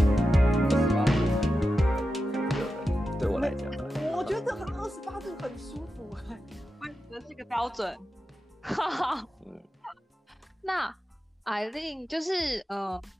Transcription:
Already playing: G#2 G#3 D#4
0.00 C#4 F4
0.17 A#1, closed hi-hat
0.33 C#4 F4 G#4, kick, closed hi-hat
0.54 closed hi-hat
0.68 D#2 G#3 D#4 F4 C#5, closed hi-hat
0.90 G#2, closed hi-hat
1.06 A#1, snare, closed hi-hat
1.26 closed hi-hat
1.42 D#2, muted clean electric guitar stroke, closed hi-hat
1.61 G#2, muted clean electric guitar stroke, closed hi-hat
1.78 G#3 C4 G4 A#4, kick, closed hi-hat
1.98 closed hi-hat
2.14 muted clean electric guitar stroke, closed hi-hat
2.33 G#3 C4 G4 A#4, closed hi-hat
2.51 snare, closed hi-hat
2.70 closed hi-hat
2.85 G#1 G#3 F4 C5 G#5, muted clean electric guitar stroke, kick, closed hi-hat
3.06 G#1 A#5, closed hi-hat
3.23 C#2 C#4 F4 C5 G#5, kick, closed hi-hat
3.43 C#2, closed hi-hat
3.59 F5, closed hi-hat
3.78 C#3 D#5, closed hi-hat
3.95 F5, snare, closed hi-hat
4.15 G#2, closed hi-hat
4.31 C#3 D#5, muted clean electric guitar stroke, closed hi-hat
4.50 G#2, muted clean electric guitar stroke, closed hi-hat
4.67 A#1 A#3 C#4 G#4 C5, kick, closed hi-hat
4.87 closed hi-hat
5.03 muted clean electric guitar stroke, closed hi-hat
5.22 A#3 C#4 G#4 C5, closed hi-hat
5.40 snare, closed hi-hat
5.59 closed hi-hat
5.75 G#2 G#3 C#4 D#4 F4, muted clean electric guitar stroke, kick, closed hi-hat
5.96 A#1, closed hi-hat
6.11 C#4 F4 G#4, kick, closed hi-hat
6.31 closed hi-hat
6.47 D#2 G#3 D#4 F4 C#5, closed hi-hat
6.68 G#2, closed hi-hat
6.84 A#1, snare, closed hi-hat
7.04 closed hi-hat
7.20 D#2, muted clean electric guitar stroke, closed hi-hat
7.40 G#2, muted clean electric guitar stroke, closed hi-hat
7.56 G#3 C4 G4 A#4, kick, closed hi-hat
7.76 closed hi-hat
7.92 muted clean electric guitar stroke, closed hi-hat
8.12 G#3 C4 G4 A#4, closed hi-hat
8.29 snare, closed hi-hat
8.49 closed hi-hat
8.64 G#1 G#3 F4 C5, muted clean electric guitar stroke, kick, closed hi-hat
8.85 G#1, closed hi-hat
9.01 C#2 C#4 F4 C5, kick, closed hi-hat
9.21 C#2, closed hi-hat
9.37 kick, closed hi-hat
9.57 C#3, closed hi-hat
9.74 snare, closed hi-hat
9.93 A#2, closed hi-hat
10.09 C#3, muted clean electric guitar stroke, closed hi-hat
10.29 C#3, muted clean electric guitar stroke, closed hi-hat

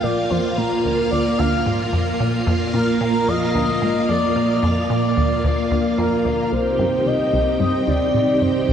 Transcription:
Already playing: A#2 A#3 F4 F5
0.03 A#2 D5
0.30 F2 C5
0.57 A#2 A#4
0.85 D2
1.11 D2 D5
1.38 D2 F5
1.66 G#2
1.93 F2
2.20 A#2
2.47 F2
2.74 A#2 A#4
3.01 A#2
3.28 F2 D#5
3.55 D2
3.82 G#2
4.09 F2 D5
4.36 A#2
4.63 F2
4.90 A#2
5.17 D2
5.44 D2
5.71 D2
5.98 F2 A#4
6.25 D2
6.52 C2 C3 C4 D#4 G4 C5 G5 D6
6.79 G2
7.06 C3 D#5
7.33 C2
7.60 G2 D#5
7.87 D#2 D5
8.14 A#2
8.41 G2 C5
8.68 C2

